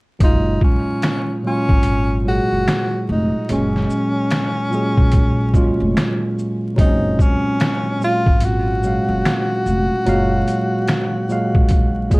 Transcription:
0.19 F#1 A#2 F#3 G#3, kick, closed hi-hat
0.24 D#4 F4
0.61 C#4, kick
1.02 finger snap, snare, closed hi-hat
1.42 A#2 F#3 G#3
1.47 C#4 F4
1.69 G#1, kick
1.83 closed hi-hat
2.24 A#2 F#3 G#3
2.28 F#4 G#4
2.51 F#1
2.68 finger snap, snare, closed hi-hat
3.09 F1 D#4
3.48 F#1 A#2 F#3 G#3, closed hi-hat
3.52 C#4
3.76 snare
3.90 shaker
4.31 finger snap, snare, closed hi-hat
4.70 A#2 F#3 G#3, shaker
4.74 G#4
4.97 A#1, kick
5.12 kick, closed hi-hat
5.53 A#2 F#3 G#3, kick, shaker
5.57 F4
5.80 F1
5.97 finger snap, snare, closed hi-hat
6.39 shaker
6.75 F#1 A#2 F#3 G#3, kick, closed hi-hat
6.79 C4 D#4
6.86 C#4
7.19 C#4, kick, shaker
7.60 finger snap, snare, closed hi-hat
7.99 A#2 F#3 G#3, shaker
8.04 F4
8.26 G#1, kick
8.40 F#4, closed hi-hat
8.82 A#2 F#3 G#3, shaker
8.87 F5
9.09 F#1
9.25 finger snap, snare, closed hi-hat
9.66 F1, shaker
10.05 F#1 A#2 F#3 G#3, closed hi-hat
10.09 F5
10.48 closed hi-hat, shaker
10.88 finger snap, snare, closed hi-hat
11.28 A#2 F#3 G#3, shaker
11.32 F5
11.55 A#1, kick
11.69 kick, closed hi-hat
12.10 A#2 F#3 G#3, kick, closed hi-hat, shaker
12.14 G#4

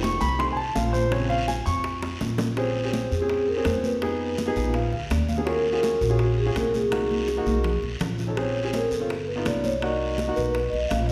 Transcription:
Already playing: F1 D#3 A3 C4
0.03 C#6, high bongo, high conga, short guiro
0.21 C2 B5, high bongo, high conga, short guiro
0.39 D#3 A3 C4 C6, high bongo, high conga, long guiro
0.52 G#5
0.57 A5, high bongo, high conga
0.75 A#1 F5, high bongo, low bongo, high conga, short guiro
0.93 C5, high conga, short guiro
1.10 C#3 G#3 C4 C#5, high bongo, high conga, long guiro
1.29 F5, high bongo, high conga
1.48 G#5, high bongo, high conga, short guiro
1.66 F2 C#6, high bongo, high conga, short guiro
1.84 high bongo, high conga, long guiro
2.02 high bongo, high conga
2.21 A#1, low bongo, high conga, short guiro
2.38 low bongo, high conga, short guiro
2.57 C4 C#4 G#4 C5, high bongo, high conga, long guiro
2.75 high conga
2.84 C4 C#4 G#4
2.93 high bongo, high conga, short guiro
3.11 F2 G#4, high conga, short guiro
3.21 C4 C#4 G#4
3.29 G#4, high bongo, high conga, long guiro
3.48 A#4, high conga
3.56 C4 C#4 G#4
3.65 F2 C5, high bongo, low bongo, high conga, short guiro
3.84 B4, high conga, short guiro
4.02 B3 D#4 G#4, high bongo, high conga, long guiro
4.21 high conga
4.38 high bongo, high conga, short guiro
4.46 B3 D#4 G#4
4.56 A#1 G#5, high bongo, high conga, short guiro
4.74 F5, high bongo, high conga, long guiro
4.92 D2 F5, high bongo, high conga
5.10 D#2 D5, high bongo, low bongo, high conga, short guiro
5.29 F5, high bongo, high conga, short guiro
5.37 B3 D4 G#4
5.45 C#4 F4 F#4 G#4 A#4, high bongo, high conga, long guiro
5.66 high conga
5.72 C#4 F4 F#4 G#4
5.83 high bongo, high conga, short guiro
6.01 A#1 F#4, high conga, short guiro
6.09 C#4 F4 F#4 G#4
6.19 F#4, high bongo, high conga, long guiro
6.38 G#4, high conga
6.46 C#4 F4 F#4 G#4
6.55 C2 A#4, high bongo, low bongo, high conga, short guiro
6.74 G#4, high conga, short guiro
6.91 A#3 D#4 F#4, high bongo, high conga, long guiro
7.11 high conga
7.28 high bongo, short guiro
7.37 A#3 D#4 F#4
7.46 B1, high bongo, high conga, short guiro
7.64 high bongo, low conga, long guiro
7.83 B1, high bongo
8.00 A#1, high bongo, low bongo, low conga, short guiro
8.18 high bongo, low conga, short guiro
8.27 C#4 D#4 A4
8.36 C4 C#4 G#4 C#5, high bongo, high conga, long guiro
8.56 high conga
8.63 C4 C#4 G#4
8.73 A#4, high bongo, high conga, short guiro
8.90 G1 A4, high conga, short guiro
9.00 C4 C#4 F4
9.09 high bongo, high conga, long guiro
9.27 B4, high conga
9.36 B3 D#4 F4
9.45 C2 D5, high bongo, low bongo, high conga, short guiro
9.64 C#5, high conga, short guiro
9.75 D5
9.81 A#3 D#4 F#4 D#5, high bongo, high conga, long guiro
10.00 high conga
10.18 high bongo, high conga, short guiro
10.27 A#3 D#4 F#4
10.35 B1 B4, high bongo, high conga, short guiro
10.54 high bongo, high conga, long guiro
10.70 B1 D#5, high bongo, high conga
10.89 A#1 F5, high bongo, low bongo, high conga, short guiro
11.06 D#5

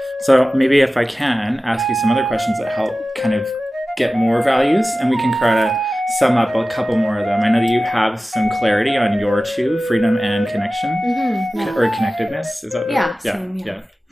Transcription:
Already playing: C#5
1.77 G#5
2.34 F5
2.62 D#5
2.89 C#5
3.16 C5
3.59 C#5
3.73 D#5
3.87 F5
4.00 D#5
4.14 F#5
4.27 F5
5.12 B5
5.17 A#5
5.66 G#5
5.92 F#5
6.21 F5
6.47 D#5
7.25 F5
7.54 F#5
8.33 F#5
8.86 F5
9.14 D#5
9.26 C5
9.40 C#5
9.65 B4
10.46 D#5
10.58 F5
10.71 F#5
11.55 E4
11.82 A5
11.98 G5
12.12 F5
12.28 C#5
12.44 D#5
12.70 C5

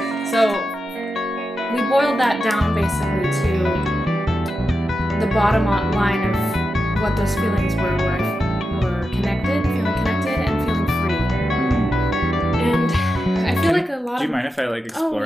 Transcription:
Already playing: F#2 C#3 F#3 C#4 E4 D5
0.02 A#3
0.11 F#2 A#4
0.33 C#5
0.53 F#2 C#5
0.74 A#4
0.95 A#3
1.15 F#3 C#5
1.37 C#4
1.57 E4 B4
1.78 C#3 C#5
1.99 A#3 D5
2.19 G2 A#4
2.40 F#2 C#5
2.61 E2 D5, cajon bass
2.82 B4, cajon bass
2.92 D2
3.03 G3, cajon slap
3.24 C#3 E3 C#5
3.44 E2 B3, cajon bass
3.54 D4
3.65 E4 B4, cajon slap
3.75 D2 F#4
3.86 B2 C#5, cajon slap
4.06 E3 G3 D5, cajon slap
4.27 E2 A4, cajon bass
4.48 B4, cajon slap
4.58 B1
4.69 E2 D5, cajon bass
4.89 B4, cajon bass
4.99 E2
5.10 G3, cajon slap
5.30 B1 E3 C#5, cajon slap
5.51 B1 D4, cajon bass
5.72 F#4 B4, cajon slap
5.82 E2
5.92 B1 B2 C#5, cajon slap
6.13 G3 D5, cajon slap
6.24 A2
6.34 E2 A4, cajon bass
6.54 E2 B4
6.75 A1 A2 C#5, cajon bass
6.96 B4, cajon bass, cajon slap
7.07 G1
7.17 G3, cajon slap
7.37 F#2 E3 C#5, cajon slap
7.58 A1 C#4, cajon bass
7.78 E4 B4, cajon slap
7.89 G1
7.99 E2 C#5, cajon slap
8.19 A2 G3 D5, cajon slap
8.40 A1 G2 A4, cajon bass
8.61 A2 C#5, cajon slap
8.71 E2
8.82 B1 B2 D5, cajon bass
9.02 B4, cajon bass, cajon slap
9.12 B1
9.23 A3, cajon slap
9.43 F#2 D3 C#5, cajon slap
9.64 F#2 B3, cajon bass
9.76 D4
9.85 E4 B4, cajon slap
9.95 B1
10.05 F#2 C#5, cajon slap
10.26 A3 D5, cajon slap
10.37 E2
10.47 D2 B2 A4, cajon bass, cajon slap
10.61 cajon slap
10.68 E2 C#5, cajon slap
10.75 cajon slap
10.88 E2 D5, cajon bass
11.09 E3 B4
11.19 B1
11.30 G3, cajon slap
11.40 D2
11.50 F#4 C#5, cajon slap
11.71 B1 D4, cajon bass
11.91 B1 E3 B4, cajon slap
12.12 G3 C#5, cajon slap
12.22 E2
12.33 E3 D5, cajon slap
12.42 E2
12.53 D2 A4, cajon bass
12.73 E2 E3 C#5, cajon slap
12.94 F#2 C#5, cajon bass
13.15 F#3 B4, cajon bass
13.26 F#3
13.36 A3, cajon slap
13.47 F#2
13.56 E4 C#5, cajon slap

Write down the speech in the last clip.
So we boiled that down basically to the bottom line of what those feelings were, where I f- were connected, feeling connected, and feeling free. Mm. And I feel Can- like a lot of do you of mind if i like explore